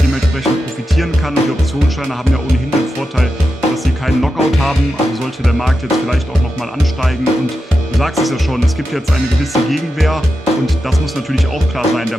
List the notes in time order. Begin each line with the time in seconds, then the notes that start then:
0.00 kick, crash
0.22 kick, ride
0.45 snare, ride
0.68 ride
0.91 kick, ride
1.13 kick, snare, ride
1.36 snare, ride
1.59 kick, snare, ride
1.81 kick, snare, ride
2.04 ride
2.27 kick, ride
2.49 kick, ride
2.72 snare, ride
2.95 snare, ride
3.17 kick, ride
3.40 kick, snare, ride
3.62 snare, ride
3.85 kick, ride
4.08 kick, snare
4.23 kick
4.39 snare
4.53 kick, crash
4.76 kick, ride
4.98 snare, ride
5.21 snare, ride
5.44 kick, ride
5.67 kick, ride
5.90 snare, ride
6.12 kick, ride
6.35 kick, ride
6.58 ride
6.80 kick, ride
7.03 kick, ride
7.26 snare, ride
7.49 snare, ride
7.71 kick, ride
7.93 kick, ride
8.16 snare, ride
8.39 kick, ride
8.62 kick, snare, ride
8.85 snare, ride
9.08 kick, crash
9.31 kick, snare, ride
9.54 snare, ride
9.77 ride
10.00 kick, ride
10.23 kick, ride
10.46 snare, ride
10.69 kick, ride
10.92 kick, snare, ride
11.16 ride
11.38 kick, ride
11.61 kick, ride
11.83 snare, ride
12.07 ride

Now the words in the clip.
dementsprechend profitieren kann. Und die Optionsscheine haben ja ohnehin den Vorteil, dass sie keinen Knockout haben. Also sollte der Markt jetzt vielleicht auch nochmal ansteigen. Und du sagst es ja schon, es gibt jetzt eine gewisse Gegenwehr. Und das muss natürlich auch klar sein. Der